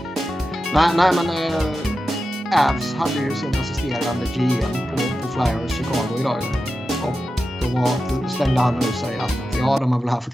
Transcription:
Already playing: clean electric guitar F#3 C#4 E4 G#4
0.05 clean electric guitar A#4
0.15 clean electric guitar C#4 G#4, snare, closed hi-hat
0.29 picked electric bass F#2, clean electric guitar F#4
0.39 kick, closed hi-hat
0.52 picked electric bass F#3, clean electric guitar G#4
0.64 clean electric guitar G#4 C#5, closed hi-hat
0.76 picked electric bass F#3, clean electric guitar D#5, kick
0.87 clean electric guitar C#3 E4 E5, snare, closed hi-hat
1.00 picked electric bass E2
1.11 clean electric guitar G#4 C#5, snare, closed hi-hat
1.24 picked electric bass F#2, clean electric guitar G#4
1.36 clean electric guitar F#4 B4, closed hi-hat
1.48 picked electric bass F#2, clean electric guitar A#4, snare
1.59 picked electric bass G#2, clean electric guitar G#2 B4, kick, closed hi-hat
1.73 picked electric bass G#2, snare
1.84 picked electric bass G#2, clean electric guitar B3 C#5, kick, closed hi-hat
1.97 picked electric bass G#2, clean electric guitar B4
2.08 clean electric guitar G#3 G#4, snare, closed hi-hat
2.22 clean electric guitar F#4
2.32 closed hi-hat
2.46 clean electric guitar G#4
2.56 picked electric bass B2, clean electric guitar F#4 B4, closed hi-hat
2.69 clean electric guitar C#5, kick
2.81 clean electric guitar D#3 B3 D#5, closed hi-hat
3.04 picked electric bass G#2, clean electric guitar D#3 B4, snare, closed hi-hat
3.17 clean electric guitar G#4
3.28 picked electric bass G#2, clean electric guitar E3 F#4, closed hi-hat
3.43 clean electric guitar B4
3.52 picked electric bass F#2, clean electric guitar F#3 C#4 E4 G#4 A#4, kick, closed hi-hat
3.77 clean electric guitar E4 B4, kick, closed hi-hat
3.91 clean electric guitar A#4
4.01 clean electric guitar C#4 G#4, snare, closed hi-hat
4.12 picked electric bass F#2, clean electric guitar F#4
4.25 kick, closed hi-hat
4.36 picked electric bass F#3, clean electric guitar G#4
4.49 clean electric guitar G#4 C#5, closed hi-hat
4.61 picked electric bass F#3, clean electric guitar D#5, kick, snare
4.73 clean electric guitar C#3 E4 E5, closed hi-hat
4.85 picked electric bass E2
4.97 clean electric guitar G#3 C#5, snare, closed hi-hat
5.09 picked electric bass F#2, clean electric guitar G#4
5.21 clean electric guitar F#3 F#4, closed hi-hat
5.33 picked electric bass F#2, clean electric guitar A#4
5.45 picked electric bass E2, clean electric guitar E3 B4, kick, closed hi-hat
5.56 picked electric bass E2
5.69 picked electric bass E2, clean electric guitar B3 C#5, kick, closed hi-hat
5.80 picked electric bass E2, clean electric guitar C#4, snare
5.84 clean electric guitar B4
5.93 clean electric guitar G#3 G#4, snare, closed hi-hat
6.07 clean electric guitar F#4
6.17 closed hi-hat
6.31 clean electric guitar G#4
6.41 picked electric bass G#2, clean electric guitar F#4 C#5, closed hi-hat
6.54 clean electric guitar D#5, kick
6.66 clean electric guitar B2 C#4 E5, closed hi-hat
6.89 picked electric bass E2, clean electric guitar F#4 C#5, snare, closed hi-hat
7.04 clean electric guitar G#4
7.13 picked electric bass F2, clean electric guitar F#4 G#4, closed hi-hat
7.28 clean electric guitar B4
7.37 picked electric bass F#2, clean electric guitar F#3 A#4, kick, closed hi-hat
7.61 clean electric guitar E4 B4, kick, closed hi-hat
7.76 clean electric guitar A#4
7.85 clean electric guitar C#4 G#4, snare, closed hi-hat
7.98 picked electric bass F#2, clean electric guitar F#4
8.09 kick, closed hi-hat
8.22 picked electric bass F#3, clean electric guitar G#4
8.33 clean electric guitar G#4 C#5, closed hi-hat
8.45 picked electric bass F#3, clean electric guitar D#5, kick
8.57 clean electric guitar C#3 E4 E5, closed hi-hat
8.69 picked electric bass E2
8.81 clean electric guitar G#4 C#5, snare, closed hi-hat
8.93 picked electric bass F#2, clean electric guitar G#4
9.04 clean electric guitar F#4 B4, closed hi-hat
9.17 picked electric bass G2, clean electric guitar A#4
9.28 picked electric bass G#2, clean electric guitar G#2 G#3 B3 F#4 B4, kick, closed hi-hat
9.33 clean electric guitar A#4
9.40 picked electric bass G#2
9.52 picked electric bass G#2, clean electric guitar B3 C#5, kick, closed hi-hat
9.64 picked electric bass G#2, clean electric guitar B4

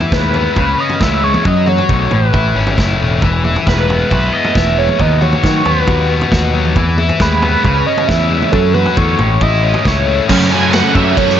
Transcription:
Already playing: overdriven electric guitar E3 E4
0.01 floor tom
0.12 picked electric bass D#2, overdriven electric guitar G#3, analog synth lead B4, kick, snare
0.34 overdriven electric guitar B3, floor tom
0.56 picked electric bass C#2, overdriven electric guitar C#3, analog synth lead B4, kick, floor tom
0.78 overdriven electric guitar C#4, analog synth lead D#5
0.89 floor tom
1.00 picked electric bass C#2, overdriven electric guitar E4, analog synth lead E5, kick, snare, mid tom
1.23 overdriven electric guitar G#3, analog synth lead C#5
1.34 mid tom
1.45 picked electric bass F#2, overdriven electric guitar F#3, analog synth lead D#5, kick, floor tom
1.66 overdriven electric guitar F#4, analog synth lead C#5, mid tom
1.78 floor tom
1.89 picked electric bass B1, overdriven electric guitar A3, kick
2.11 picked electric bass A1, overdriven electric guitar A2, analog synth lead B4, floor tom
2.34 picked electric bass A1, overdriven electric guitar E4, kick, floor tom
2.55 picked electric bass G#1, overdriven electric guitar C#4
2.67 floor tom
2.78 picked electric bass F#1, overdriven electric guitar E4, kick, snare
3.00 picked electric bass E1, overdriven electric guitar A3
3.22 picked electric bass E1, overdriven electric guitar E3, kick, floor tom
3.44 overdriven electric guitar E4, mid tom
3.56 floor tom
3.66 picked electric bass E1, overdriven electric guitar G#3, analog synth lead B4, kick, snare
3.88 overdriven electric guitar B3, floor tom
4.10 picked electric bass B1, overdriven electric guitar E4, analog synth lead B4, kick, floor tom
4.32 overdriven electric guitar B3, analog synth lead D#5
4.44 floor tom
4.55 picked electric bass E1, overdriven electric guitar E4, analog synth lead E5, kick, snare, mid tom
4.78 overdriven electric guitar G#3, analog synth lead C#5
4.89 mid tom
4.99 picked electric bass D#2, overdriven electric guitar D#3, analog synth lead D#5, kick, floor tom
5.21 overdriven electric guitar F#4, analog synth lead C#5, mid tom
5.32 floor tom
5.43 picked electric bass D#3, overdriven electric guitar F#3, kick, snare
5.65 picked electric bass D#2, overdriven electric guitar B3, analog synth lead B4, floor tom
5.87 picked electric bass D#2, overdriven electric guitar F#4, kick, floor tom
6.10 overdriven electric guitar B3
6.21 floor tom
6.32 picked electric bass D#2, overdriven electric guitar F#4, kick, snare, mid tom
6.54 overdriven electric guitar F#3
6.65 mid tom
6.76 picked electric bass E2, overdriven electric guitar E3, kick, floor tom
6.98 overdriven electric guitar E4, mid tom
7.09 floor tom
7.20 picked electric bass D#2, overdriven electric guitar G#3, analog synth lead B4, kick, snare
7.42 overdriven electric guitar B3, analog synth lead B4, floor tom
7.64 picked electric bass C#2, overdriven electric guitar C#3, kick, floor tom
7.86 overdriven electric guitar C#4, analog synth lead D#5
7.98 floor tom
8.07 picked electric bass E2, overdriven electric guitar E4, analog synth lead E5, kick, snare, mid tom
8.30 overdriven electric guitar G#3
8.42 mid tom
8.52 picked electric bass F#2, overdriven electric guitar F#3, analog synth lead A4, kick, floor tom
8.74 overdriven electric guitar F#4, analog synth lead B4, mid tom
8.86 floor tom
8.97 picked electric bass E2, overdriven electric guitar A3, analog synth lead C#5, kick
9.19 picked electric bass A1, overdriven electric guitar A2, floor tom
9.41 picked electric bass A1, overdriven electric guitar E4, analog synth lead D#5, kick, floor tom
9.63 overdriven electric guitar C#4
9.74 floor tom
9.85 picked electric bass C#2, overdriven electric guitar E4, analog synth lead C#5, kick, snare
10.07 overdriven electric guitar A3
10.27 overdriven electric guitar F#2 C#3 F#3 A3 C#4, picked electric bass F#2, tonewheel organ C#5 F#5 A5 E6, kick, crash
10.32 overdriven electric guitar F#4
10.50 overdriven electric guitar F#2 C#3 F#3 A3 C#4, analog synth lead G#5
10.54 overdriven electric guitar F#4
10.72 overdriven electric guitar F#2 C#3 F#3 A3 C#4, analog synth lead F#5, snare, ride bell
10.76 overdriven electric guitar F#4
10.94 overdriven electric guitar F#2 C#3 F#3 A3 C#4, picked electric bass F#2, analog synth lead E5, kick
10.98 overdriven electric guitar F#4
11.15 overdriven electric guitar F#2 C#3 F#3 A3 C#4, picked electric bass F#2, analog synth lead C#5, kick, ride bell
11.20 overdriven electric guitar F#4
11.30 snare

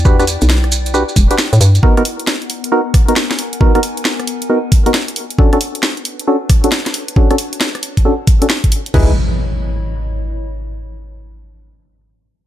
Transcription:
Already playing: fm bass E2, ambient pad E4 D5 G5
0.05 synth stab D4 F#4 G4 B4, kick, maracas
0.19 synth stab D4 F#4 G4 B4, cross-stick, closed hi-hat, maracas
0.27 open hi-hat, maracas
0.41 fm bass B1, closed hi-hat, maracas
0.50 snare, maracas
0.64 cross-stick, closed hi-hat
0.72 open hi-hat, maracas
0.86 closed hi-hat, maracas
0.94 synth stab D4 F#4 G4 B4, maracas
1.09 maracas
1.16 fm bass E1, kick, open hi-hat, maracas
1.31 synth stab D4 F#4 G4 B4, closed hi-hat, maracas
1.38 snare, maracas
1.53 fm bass A2, closed hi-hat, maracas
1.61 fm bass G2, open hi-hat, maracas
1.75 closed hi-hat, maracas
1.83 synth stab B3 D#4 F#4 A#4, ambient pad B3, kick
1.92 ambient pad A#4 F#5
1.97 synth stab B3 D#4 F#4 A#4, cross-stick, closed hi-hat
2.05 open hi-hat
2.20 closed hi-hat
2.27 snare
2.34 ambient pad G#5
2.42 closed hi-hat
2.50 open hi-hat
2.64 closed hi-hat
2.72 synth stab B3 D#4 F#4 A#4
2.94 kick, cross-stick, open hi-hat
3.08 synth stab B3 D#4 F#4 A#4, closed hi-hat
3.16 snare
3.31 snare, closed hi-hat
3.39 open hi-hat
3.53 closed hi-hat
3.61 synth stab B3 D#4 F#4 A#4, kick
3.75 synth stab B3 D#4 F#4 A#4, cross-stick, closed hi-hat
3.83 open hi-hat
3.97 closed hi-hat
4.05 snare
4.20 cross-stick, closed hi-hat
4.27 open hi-hat
4.42 closed hi-hat
4.49 synth stab B3 D#4 F#4 A#4
4.72 kick, open hi-hat
4.86 synth stab B3 D#4 F#4 A#4, closed hi-hat
4.94 snare
5.08 closed hi-hat
5.16 open hi-hat
5.30 closed hi-hat
5.38 synth stab C#4 D4 F#4 A4, ambient pad D4, kick
5.44 ambient pad B4
5.53 synth stab C#4 D4 F#4 A4, ambient pad C#5, cross-stick, closed hi-hat
5.61 open hi-hat
5.75 closed hi-hat
5.83 snare
5.97 closed hi-hat
6.03 ambient pad A5, open hi-hat
6.19 closed hi-hat
6.27 synth stab C#4 D4 F#4 A4
6.50 kick, cross-stick, open hi-hat
6.64 synth stab C#4 D4 F#4 A4, closed hi-hat
6.72 snare
6.86 snare, closed hi-hat
6.94 open hi-hat
7.08 closed hi-hat
7.16 synth stab C#4 D4 F#4 A4, kick
7.31 synth stab C#4 D4 F#4 A4, cross-stick, closed hi-hat
7.38 open hi-hat
7.53 closed hi-hat
7.61 snare
7.75 cross-stick, closed hi-hat
7.83 open hi-hat
7.97 kick, closed hi-hat
8.05 synth stab C#4 D4 F#4 A4
8.27 kick, open hi-hat
8.42 synth stab C#4 D4 F#4 A4, closed hi-hat
8.50 snare
8.64 kick, closed hi-hat
8.72 open hi-hat
8.86 closed hi-hat
8.94 fm bass C#2, synth stab D#4 E4 G#4 B4, ambient pad E4, kick, floor tom, crash, impact
9.03 ambient pad C#5
9.10 ambient pad D#5
9.15 ambient pad B5

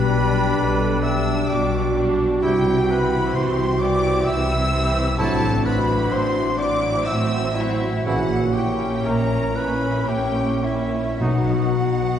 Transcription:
Already playing: double bass section B1, cello section B2, timpani B2, trombone section B2 G3, harp B2 G3 B3, viola section G3 D4, violin section D4 G4 B5, trumpet D4, french horn section G4, clarinet B4, flute B5
0.13 viola section G3 D4, harp D4, violin section D4 G4
0.36 harp G4
0.58 double bass section B1, cello section B2, french horn section A4, harp D5
0.81 harp G4
1.03 viola section G3 D4, violin section D4 G4 E6, french horn section G4, clarinet E5, harp G5, flute E6
1.26 harp D6
1.48 double bass section B1, cello section B2, french horn section F#4, clarinet D5, harp G5, flute D6, violin section D6
1.72 harp D5
1.95 viola section G3 D4, violin section D4 G4, harp G4
2.20 harp D4
2.42 double bass section C2, harp C3, cello section C3, trombone section C3 G3, trumpet E4, clarinet G4, violin section G5, flute G5
2.66 harp G3
2.89 viola section E3 C4, harp C4, violin section E4 G4 B5, clarinet B4, flute B5
3.13 harp G4
3.35 double bass section C2, cello section C3, clarinet C5, harp E5, violin section C6, flute C6
3.58 harp C5
3.80 viola section E3 C4, violin section E4 G4 D6, clarinet D5, harp G5, flute D6
4.02 harp E6
4.25 double bass section C2, cello section C3, clarinet E5, harp G5, flute E6, violin section E6
4.29 french horn section E4
4.48 harp C5
4.72 viola section E3 C4, violin section E4 G4, harp G4
4.95 harp C4
5.18 double bass section A1, harp A2, cello section A2, trombone section C3 F#3, viola section F#3 C4, french horn section D4, violin section E4 F#4 A5, trumpet E4, clarinet A4, flute A5
5.41 harp E3
5.64 viola section F#3 C4, harp C4, violin section E4 F#4 B5, clarinet B4, flute B5
5.87 harp F#4
6.10 double bass section A1, cello section A2, clarinet C5, harp E5, violin section C6, flute C6
6.34 harp C5
6.58 viola section F#3 C4, violin section E4 F#4 D6, clarinet D5, harp F#5, flute D6
6.82 harp E6
7.05 double bass section A1, cello section A2, french horn section C4, clarinet E5, harp F#5, flute E6, violin section E6
7.31 harp C5
7.55 viola section F#3 C4, clarinet E4, violin section E4 F#4 E5, harp F#4, flute E5
7.81 harp C4
8.05 double bass section A#1, cello section A#2, harp A#2, trombone section C#3 E3, french horn section C#4, trumpet E4, clarinet F#4, flute F#5, violin section F#5
8.31 harp A#3
8.54 viola section A#3 C#4, harp C#4, violin section E4 G5, clarinet G4, flute G5
8.81 harp E4
9.05 double bass section A#1, cello section A#2, clarinet A#4, harp E5, flute A#5, violin section A#5
9.31 harp C#5
9.55 viola section A#3 C#4, violin section E4 B5, clarinet B4, harp E5, flute B5
9.81 harp E6
10.08 double bass section A#1, cello section A#2, clarinet G4, harp E5, flute G5, violin section G5
10.36 harp C#5
10.62 viola section A#3 C#4, violin section E4 E5, clarinet E4, harp E4, flute E5
10.92 harp C#4
11.20 double bass section B1, timpani B2, harp B2, trombone section B2 F#3, cello section B2, viola section F#3 B3, violin section D#4 F#4 F#5, trumpet D#4, french horn section D#4, clarinet F#4, flute F#5
11.51 harp F#3
11.79 viola section F#3 B3, harp B3, violin section D#4 F#4
12.10 harp F#4

